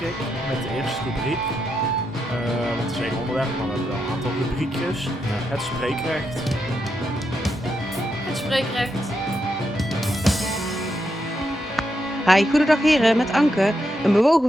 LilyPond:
<<
  \new Staff \with { instrumentName = "Lead electric guitar" } { \time 4/4 \key a \major \tempo 4 = 186 r8 <c'' e''>8 <c'' e''>8 <c'' e''>8 <e'' g''>8 <e'' g''>8 <e'' g''>8 <e'' a''>8 | <e'' a''>8 <e'' a''>8 a''4 r4 e''8 a'8 | e''8 a'8 e''8 a'8 e''8 a'8 fis'4~ | fis'2 r2 |
r4 c'''4 g''8 e''8 dis''8 d''8 | c''8 g'8 e'8 d'8 e'4 r8 g''8 | e''8 g''8 e''8 d''8 r2 | g''4. d''8 e''8 d''8 e''8 e''8 |
<a a'>8 <fis fis'>4 <e e'>8 <e e'>4 <cis' cis''>8 <b b'>8 | <cis' cis''>8. <cis' cis''>8. <b b'>8 <cis' cis''>4. r8 | <gis gis'>8 <fis fis'>4 <e e'>8 <e e'>8 <d' d''>8 <cis' cis''>8 <b b'>8 | }
  \new Staff \with { instrumentName = "Overdriven electric guitar" } { \clef bass \time 4/4 \key a \major <a, e a>8 <a, e>8 <a, e a>8 <a, e>8 <a, e>8 <a, e a>8 <a, e>8 <a, e>8 | <a, e a>8 <a, e>8 <a, e a>8 <a, e>8 <a, e>8 <a, e a>8 <a, e>8 <a, e>8 | <fis a cis'>8 <fis a>8 <fis a cis'>8 <fis a>8 <fis a>8 <fis a cis'>8 <fis a>8 <fis a>8 | <fis a cis'>8 <fis a>8 <fis a cis'>8 <fis a>8 <fis a>8 <fis a cis'>8 <fis a>8 <fis a>8 |
<e b e'>8 <e b>8 <e b e'>8 <e b>8 <e b>8 <e b e'>8 <e b>8 <e b>8 | <e b e'>8 <e b>8 <e b e'>8 <e b>8 <e b>8 <e b e'>8 <e b>8 <e b>8 | <g b d'>8 <g b>8 <g b d'>8 <g b>8 <g b>8 <g b d'>8 <g b>8 <g b>8 | <g b d'>8 <g b>8 <g b d'>8 <g b>8 <g b>8 <g b d'>8 <g b>8 <g b>8 |
r1 | r1 | r1 | }
  \new Staff \with { instrumentName = "Distorted electric guitar" } { \clef bass \time 4/4 \key a \major <a, e a>8 <a, e>8 <a, e a>8 <a, e>8 <a, e>8 <a, e a>8 <a, e>8 <a, e>8 | <a, e a>8 <a, e>8 <a, e a>8 <a, e>8 <a, e>8 <a, e a>8 <a, e>8 <a, e>8 | <fis, cis fis>8 <fis, cis>8 <fis, cis fis>8 <fis, cis>8 <fis, cis>8 <fis, cis fis>8 <fis, cis>8 <fis, cis>8 | <fis, cis fis>8 <fis, cis>8 <fis, cis fis>8 <fis, cis>8 <fis, cis>8 <fis, cis fis>8 <fis, cis>8 <fis, cis>8 |
<e, b, e>8 <e, b,>8 <e, b, e>8 <e, b,>8 <e, b,>8 <e, b, e>8 <e, b,>8 <e, b,>8 | <e, b, e>8 <e, b,>8 <e, b, e>8 <e, b,>8 <e, b,>8 <e, b, e>8 <e, b,>8 <e, b,>8 | <g, d g>8 <g, d>8 <g, d g>8 <g, d>8 <g, d>8 <g, d g>8 <g, d>8 <g, d>8 | <g, d g>8 <g, d>8 <g, d g>8 <g, d>8 <g, d>8 <g, d g>8 <g, d>8 <g, d>8 |
<a, e a>2~ <a, e a>8 <a, e a>8 <a, e a>4 | <a, e a>2~ <a, e a>8 <a, e a>8 <a, e a>4 | <e, b, e>2~ <e, b, e>8 <e, b, e>8 <e, b, e>4 | }
  \new Staff \with { instrumentName = "Picked electric bass" } { \clef bass \time 4/4 \key a \major a,,8 a,,8 a,,4 e,8 e,8 a,,8 fis,,8 | a,,8 a,,8 a,,8 a,,8 a,,4 a,,8 gis,,8 | fis,,8 fis,,8 fis,,4 cis,8 cis,8 fis,,8 e,,8 | fis,,8 fis,,8 fis,,8 fis,,8 fis,,4 fis,,8 fis,,8 |
e,,8 e,,8 e,,4 b,,8 b,,8 e,,8 d,8 | e,,8 e,,8 e,,8 e,,8 e,,4 e,,8 e,,8 | g,,8 g,,8 g,,4 d,8 d,8 g,,8 e,,8 | g,,8 g,,8 g,,8 g,,8 g,,4 g,,8 g,,8 |
r1 | r1 | r1 | }
  \new DrumStaff \with { instrumentName = "Drums" } \drummode { \time 4/4 <cymc bd>8 sn16 bd16 <bd cymr>8 sn16 bd16 <bd cymr>8 sn8 <bd cymr>8 sn8 | <bd cymr>8 sn16 bd16 <bd cymr>8 sn16 bd16 <bd cymr>8 sn8 <bd cymr>8 sn8 | <bd cymr>8 sn16 bd16 <bd cymr>8 sn16 bd16 <bd cymr>8 sn8 <bd cymr>8 sn8 | <bd cymr>8 sn16 bd16 <bd cymr>8 sn16 bd16 <bd cymr>8 sn8 <bd cymr>8 sn8 |
<cymc bd>8 sn16 bd16 <bd cymr>8 sn16 bd16 <bd cymr>8 sn8 <bd cymr>8 sn8 | <bd cymr>8 sn16 bd16 <bd cymr>8 sn16 bd16 <bd cymr>8 sn8 <bd cymr>8 sn8 | <bd cymr>8 sn16 bd16 <bd cymr>8 sn16 bd16 <bd cymr>8 sn8 <bd cymr>8 sn8 | <bd cymr>8 sn16 bd16 <bd cymr>8 sn16 bd16 <bd cymr>8 sn8 <bd cymr>8 sn8 |
r4 r4 r4 r4 | r4 r4 r4 r4 | r4 r4 r4 r4 | }
>>